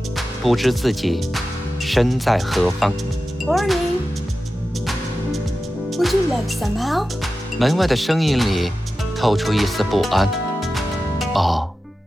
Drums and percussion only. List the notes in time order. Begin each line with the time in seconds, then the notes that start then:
0.04 shaker
0.17 kick, clap, shaker
0.34 shaker
0.63 shaker
0.76 kick, shaker
0.93 shaker
1.22 shaker
1.34 kick, clap, shaker
1.52 shaker
1.80 claves, shaker
1.93 kick, shaker
2.11 shaker
2.40 shaker
2.52 kick, clap, shaker
2.69 shaker
2.82 claves
2.99 shaker
3.11 kick, shaker
3.28 shaker
3.40 claves
3.57 shaker
3.70 kick, clap, shaker
3.87 shaker
4.16 shaker
4.28 kick, shaker
4.46 shaker
4.75 shaker
4.87 kick, clap, shaker
5.05 shaker
5.34 shaker
5.46 kick, shaker
5.63 shaker
5.93 shaker
6.05 kick, clap, shaker
6.22 shaker
6.50 claves, shaker
6.64 kick, shaker
6.81 shaker
7.10 shaker
7.23 kick, clap, shaker
7.39 shaker
7.52 claves
7.69 shaker
7.81 kick, shaker
7.98 shaker
8.11 claves
8.28 shaker
8.40 kick, clap, shaker
8.57 shaker
8.87 shaker
8.99 kick, shaker
9.16 shaker
9.45 shaker
9.58 kick, clap, shaker
9.75 shaker
10.04 shaker
10.17 kick, shaker
10.34 shaker
10.63 shaker
10.75 kick, clap, shaker
10.92 shaker
11.21 claves, shaker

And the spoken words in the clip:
不知自己。身在何方？Morning. Would you like some help? 门外的声音里透出一丝不安。哦，